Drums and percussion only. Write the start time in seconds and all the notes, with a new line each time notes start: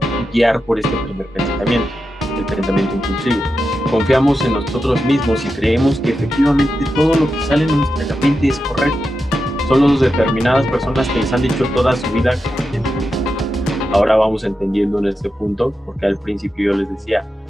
0.02 kick, snare, crash
0.85 kick, snare
1.39 kick, snare
1.67 kick, snare, crash
2.21 kick, closed hi-hat
2.36 closed hi-hat
2.48 kick, closed hi-hat
2.63 closed hi-hat
2.76 snare
2.90 closed hi-hat
3.03 closed hi-hat
3.18 snare, closed hi-hat
3.31 closed hi-hat
3.45 kick, closed hi-hat
3.58 open hi-hat
3.72 kick, snare, closed hi-hat
3.86 snare
4.00 closed hi-hat
4.13 kick, snare, closed hi-hat
4.28 snare, closed hi-hat
4.40 kick, closed hi-hat
4.67 kick, closed hi-hat
4.82 closed hi-hat
4.95 snare
5.10 closed hi-hat
5.22 closed hi-hat
5.37 snare, closed hi-hat
5.49 closed hi-hat
5.64 kick, snare, closed hi-hat
5.77 snare, open hi-hat
5.91 kick, closed hi-hat
6.04 snare
6.18 closed hi-hat
6.32 snare, closed hi-hat
6.46 closed hi-hat
6.59 kick, closed hi-hat
6.86 kick, closed hi-hat
7.00 closed hi-hat
7.14 snare, clap
7.28 closed hi-hat
7.41 closed hi-hat
7.56 snare, closed hi-hat
7.68 closed hi-hat
7.83 kick, closed hi-hat
7.96 open hi-hat
8.10 kick, snare, closed hi-hat
8.22 snare, clap
8.50 kick, snare, closed hi-hat
8.65 closed hi-hat
8.78 kick, closed hi-hat
8.92 closed hi-hat
9.04 kick, closed hi-hat
9.19 closed hi-hat
9.32 snare, clap
9.47 closed hi-hat
9.59 closed hi-hat
9.74 snare, closed hi-hat
9.87 snare
10.02 snare
10.28 high tom
10.41 clap, mid tom
10.68 floor tom
10.83 floor tom
10.95 kick, crash
11.10 closed hi-hat
11.22 kick, closed hi-hat
11.37 closed hi-hat
11.50 snare, clap
11.65 closed hi-hat
11.77 closed hi-hat
11.92 snare, closed hi-hat
12.04 closed hi-hat
12.18 kick, closed hi-hat
12.31 open hi-hat
12.46 kick, snare, closed hi-hat
12.58 snare, clap
12.73 closed hi-hat
12.85 kick, snare, closed hi-hat
13.00 snare, closed hi-hat
13.13 kick, closed hi-hat
13.27 closed hi-hat
13.39 kick, closed hi-hat
13.54 closed hi-hat
13.67 snare, clap
13.94 closed hi-hat